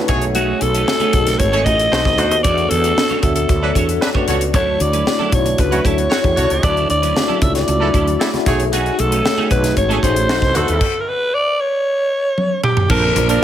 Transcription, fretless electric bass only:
0.09 B1
0.61 B1
1.13 B1
1.40 G#1
1.66 A1
1.92 B1
2.06 C2
2.18 D2
2.31 D#2
2.45 E2
2.71 E2
3.23 D2
3.49 D2
3.75 E2
4.28 C#2
4.54 D2
4.81 D2
5.32 B1
5.59 C#2
5.85 D2
6.24 E2
6.37 C2
6.51 C#2
6.63 D2
6.90 D2
7.42 C#2
7.68 C#2
7.94 D2
8.47 B1
8.99 B1
9.51 B1
9.77 G#1
10.03 A1
10.29 B1
10.42 C2
10.56 D2
10.69 D#2
12.90 A#1
13.16 A#1

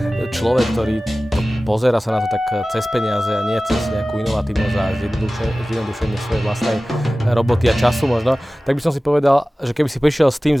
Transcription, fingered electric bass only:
Already playing: G1
0.32 F2
0.58 D2
1.06 D2
1.32 D2
3.70 D#2
4.25 C#2
4.56 D2
7.66 D2

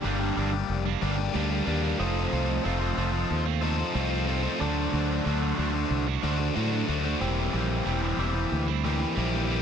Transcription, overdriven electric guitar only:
0.03 G3 A#3 D4 G4
0.20 A#3 D4 G4
0.36 G3 A#3 D4 G4
0.53 A#3 D4 G4
0.85 muted overdriven electric guitar stroke
1.01 G3 A#3 D4 G4
1.34 G3 A#3 D4 G4
1.50 A#3 D4 G4
1.66 G3 A#3 D4 G4
1.82 A#3 D4 G4
1.99 F3 C4 D#4 A4 C5
2.32 C4 D#4 A4 C5
2.64 F3 C4 D#4 A4 C5
2.80 D#4 A4 C5
2.96 C4 D#4 A4 C5
3.12 D#4 A4 C5
3.45 muted overdriven electric guitar stroke
3.61 C4 D#4 A4 C5
3.94 F3 C4 D#4 A4 C5
4.10 D#4 A4 C5
4.27 C4 D#4 A4 C5
4.43 D#4 A4 C5
4.60 D3 F#3 A3 D4 F#4 C5
4.92 A3 D4 F#4 C5
5.25 D3 F#3 A3 D4 F#4 C5
5.41 A3 D4 F#4 C5
5.57 A3 D4 F#4 C5
5.73 A3 D4 F#4 C5
6.07 muted overdriven electric guitar stroke
6.23 A3 D4 F#4 C5
6.55 D3 F#3 A3 D4 F#4 C5
6.71 A3 D4 F#4 C5
6.87 A3 D4 F#4 C5
7.04 A3 D4 F#4 C5
7.20 E3 A#3 C4 G4
7.52 E3 A#3 C4 G4
7.86 E3 A#3 C4 G4
8.02 A#3 C4 G4
8.18 E3 A#3 C4 G4
8.35 A#3 C4 G4
8.68 muted overdriven electric guitar stroke
8.84 E3 A#3 C4 G4
9.17 E3 A#3 C4 G4
9.33 A#3 C4 G4
9.49 E3 A#3 C4 G4

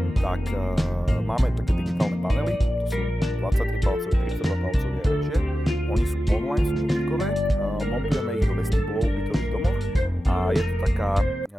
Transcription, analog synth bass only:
0.16 F1
1.08 A1
1.39 A#1
1.69 F2
2.30 A1
2.61 A#1
3.52 A1
4.13 A#1
4.43 F2
4.74 C2
5.05 D2
5.36 D2
6.58 D2
7.20 G1
8.42 A1
9.03 G1
9.35 A#1
9.65 G1
9.95 F1
10.25 F1

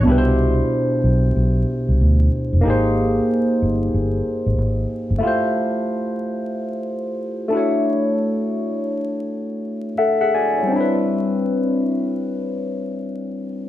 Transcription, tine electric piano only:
0.03 B2 D4
0.07 E4 G4
0.12 B4
0.18 C5
2.61 A#3 D#4
2.65 G4 G#4
2.70 C5
5.18 A3 E4
5.23 F4 G4
5.27 C5
7.48 A3 D4
7.53 E4 F#4
7.57 C#5
9.98 A4 E5 F#5
10.21 G#4 E5 F#5
10.35 F#4 D5 G#5
10.58 E4 C#5
10.63 G3
10.67 C4
10.72 D4
10.76 E4
10.80 B4

